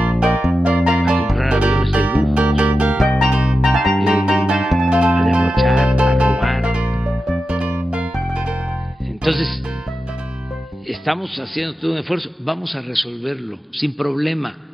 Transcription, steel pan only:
0.00 0.21 F5 medium
0.00 0.25 A5 loud
0.23 0.63 D#5 medium
0.23 0.67 G5 loud
0.65 0.86 D5 medium
0.65 0.87 F5 medium
0.86 0.98 F5 medium
0.86 0.96 A#5 medium
1.07 1.90 D5 medium
1.07 1.89 A5 medium
3.01 3.11 D#5 medium
3.01 3.10 G5 loud
3.21 3.62 G5 medium
3.21 3.63 A#5 loud
3.64 3.69 G5 medium
3.64 3.69 A#5 loud
3.74 3.85 F5 medium
3.74 3.85 A5 loud
3.85 4.05 G5 medium
3.85 4.05 A#5 loud
4.07 4.27 G5 medium
4.07 4.27 A#5 medium
4.28 4.39 G5 medium
4.28 4.38 A#5 loud
4.50 4.57 F5 medium
4.50 4.55 A5 loud
4.57 4.63 A5 medium
4.64 4.71 A5 medium
4.72 4.78 A5 medium
4.80 4.87 A5 medium
4.88 4.93 A5 medium
4.95 5.01 A5 medium
5.02 5.09 A5 medium
5.10 5.16 A5 medium
5.17 5.24 A5 medium
5.25 5.31 A5 medium
5.32 5.38 A5 medium
5.40 5.46 A5 medium
5.47 5.53 A5 medium
5.55 5.61 A5 medium
5.62 5.68 A5 medium
5.70 5.76 A5 medium
5.77 5.84 A5 medium
6.43 6.62 F5 medium
6.64 7.04 F5 medium
7.06 7.26 D5 medium
7.27 7.37 D5 medium
7.50 7.94 D5 medium
7.93 8.13 F5 medium
8.14 8.21 G5 medium
8.22 8.28 G5 medium
8.30 8.36 G5 medium
8.37 8.44 G5 medium
8.45 8.51 G5 medium
8.53 8.59 G5 medium
8.60 8.67 G5 medium
8.68 8.74 G5 medium
9.88 10.08 E5 medium
10.09 10.52 E5 medium
10.51 10.95 C5 medium
10.94 11.38 E5 medium
11.37 11.43 F5 medium
11.44 11.50 F5 medium
11.52 11.58 F5 medium
11.59 11.66 F5 medium
11.67 11.74 F5 medium
11.75 11.81 F5 medium
11.82 11.87 F5 medium
11.89 11.96 F5 soft
11.97 12.04 F5 medium
12.05 12.12 F5 medium
12.13 12.19 F5 medium
12.21 12.27 F5 soft
12.28 12.35 F5 medium
12.36 12.42 F5 soft
12.43 12.50 F5 medium
12.51 12.57 F5 medium
12.59 12.65 F5 medium
12.66 12.72 F5 medium

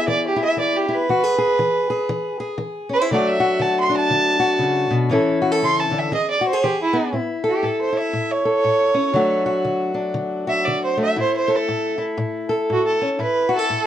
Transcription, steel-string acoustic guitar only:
0.00 1.06 B3 medium
0.00 0.35 E4 medium
0.00 1.06 G#4 medium
0.08 0.54 E3 medium
0.36 0.87 E4 medium
0.57 1.04 E3 medium
0.89 1.06 E4 medium
1.09 1.55 E3 medium
1.09 1.24 F#4 medium
1.24 1.37 G#4 medium
1.38 1.89 G#4 medium
1.59 2.05 E3 medium
1.90 2.39 G#4 medium
2.09 2.56 E3 medium
2.40 3.08 G#4 medium
2.58 3.05 E3 medium
2.89 3.01 C#4 medium
3.01 3.11 E4 medium
3.11 3.57 D3 medium
3.11 5.10 F#3 medium
3.11 5.11 A3 medium
3.11 3.88 D4 medium
3.11 3.39 F#4 medium
3.40 4.39 F#4 medium
3.59 4.06 D3 medium
3.90 5.08 D4 medium
4.10 4.57 D3 medium
4.40 5.11 F#4 medium
4.59 4.90 C#3 medium
4.91 5.11 B2 medium
5.10 5.57 A2 medium
5.10 6.10 E3 medium
5.10 6.10 C#4 medium
5.10 6.10 E4 medium
5.10 5.41 A4 medium
5.42 5.52 F#4 medium
5.52 6.12 A4 medium
5.62 5.91 C#3 medium
5.91 6.12 D3 medium
6.12 6.58 E3 medium
6.12 6.41 G#4 medium
6.41 6.53 F#4 medium
6.53 7.13 G#4 medium
6.64 7.10 E3 medium
6.93 7.11 B3 medium
7.13 7.59 A2 medium
7.13 7.91 E4 medium
7.44 8.44 A4 medium
7.63 8.10 A2 medium
7.92 9.12 E4 medium
8.13 8.60 A2 medium
8.45 9.15 A4 medium
8.64 9.11 A2 medium
8.94 9.12 C#4 medium
9.13 9.61 D3 medium
9.13 11.14 F#3 medium
9.13 10.97 A3 medium
9.13 9.93 D4 medium
9.13 9.45 F#4 medium
9.46 10.46 F#4 medium
9.64 10.12 D3 medium
9.94 11.14 D4 medium
10.14 10.62 D3 medium
10.47 11.18 F#4 medium
10.67 11.14 D3 medium
10.97 13.01 A3 medium
11.16 11.63 A2 medium
11.16 11.98 E4 medium
11.48 12.49 A4 medium
11.69 12.15 A2 medium
11.98 13.17 E4 medium
12.18 12.65 A2 medium
12.49 13.48 A4 medium
12.70 13.16 A2 medium
13.02 13.18 C#4 medium
13.19 13.66 A2 medium
13.19 13.86 E4 medium
13.49 13.59 F#4 medium
13.59 13.86 A4 medium
13.70 13.86 A2 medium

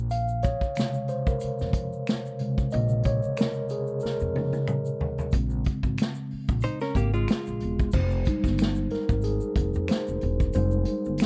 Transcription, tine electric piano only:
0.11 0.26 F5 loud
0.43 1.11 C#5 loud
0.77 1.22 C3 medium
0.77 1.21 C#3 medium
0.77 1.21 G#3 soft
1.09 1.25 C5 medium
1.27 2.36 A#4 medium
2.40 3.34 C3 medium
2.40 3.33 C#3 medium
2.40 3.34 G#3 medium
2.72 3.06 D#5 loud
3.05 3.35 C#5 loud
3.39 3.71 A#4 medium
3.71 3.85 G#4 medium
4.03 4.96 A#4 medium
5.34 5.78 C#3 medium
5.34 5.78 G#3 soft
5.34 5.78 C4 soft
7.93 8.87 C5 medium
8.27 8.71 G3 medium
8.27 8.71 G#3 medium
8.27 8.72 D#4 medium
8.91 9.25 A#4 medium
9.24 9.85 G#4 medium
9.89 10.36 C5 medium
10.55 10.99 G3 medium
10.55 11.00 G#3 soft
10.55 11.00 D#4 medium
10.55 11.26 C5 medium

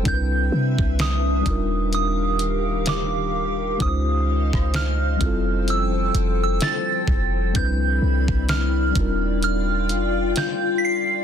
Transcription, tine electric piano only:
0.03 1.40 G3 medium
0.03 1.45 C4 medium
0.03 1.42 D4 medium
0.03 1.46 E4 medium
0.07 0.14 A#4 medium
0.14 1.50 B4 medium
1.41 3.74 G3 medium
1.41 3.75 D4 medium
1.45 3.76 D#4 medium
1.45 3.77 F4 medium
1.51 3.79 A#4 medium
3.78 5.20 G#3 medium
3.78 5.20 C#4 medium
3.78 5.21 D#4 medium
3.78 3.88 E4 medium
3.83 5.22 C5 medium
3.88 5.22 F4 medium
5.16 7.49 G3 medium
5.16 7.50 C4 medium
5.21 7.51 E4 medium
5.21 7.53 F4 medium
5.26 7.54 A4 medium
7.53 8.90 G3 medium
7.53 8.95 C4 medium
7.53 8.92 D4 medium
7.57 8.96 E4 medium
7.57 8.97 B4 medium
8.91 11.24 G3 medium
8.91 11.24 D4 medium
8.96 11.24 D#4 medium
8.96 11.24 F4 medium
9.01 11.24 A#4 medium

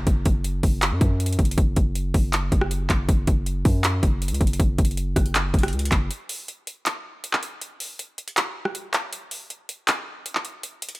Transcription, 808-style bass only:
0.07 0.25 F#1 loud
0.26 0.62 F#1 loud
0.63 0.93 F#1 loud
0.92 1.01 F#2 loud
1.01 1.37 F#2 loud
1.39 1.57 F#1 loud
1.58 1.76 F#1 loud
1.77 2.13 F#1 loud
2.14 2.51 F#1 loud
2.52 2.88 F#1 loud
2.90 3.08 F#1 loud
3.09 3.27 F#1 loud
3.27 3.64 F#1 loud
3.65 4.01 F#2 loud
4.03 4.33 F#1 loud
4.31 4.40 C#2 loud
4.41 4.59 F#1 loud
4.60 4.78 F#1 loud
4.79 5.15 F#1 loud
5.16 5.52 F#1 loud
5.54 5.74 F#1 loud
5.73 5.91 C#2 medium
5.92 6.10 F#1 loud

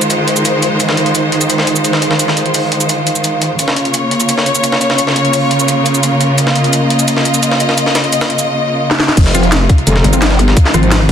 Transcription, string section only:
0.00 3.55 D#3 medium
0.00 3.55 G#3 medium
0.00 3.55 F4 medium
0.00 3.55 C5 medium
3.59 9.13 C#3 medium
3.59 9.13 A#3 medium
3.59 9.13 F4 medium
3.59 6.35 C#5 medium
6.38 9.14 D#5 medium
9.17 11.12 C3 medium
9.17 11.12 G#3 medium
9.17 11.12 D#4 medium
9.17 11.12 F4 medium

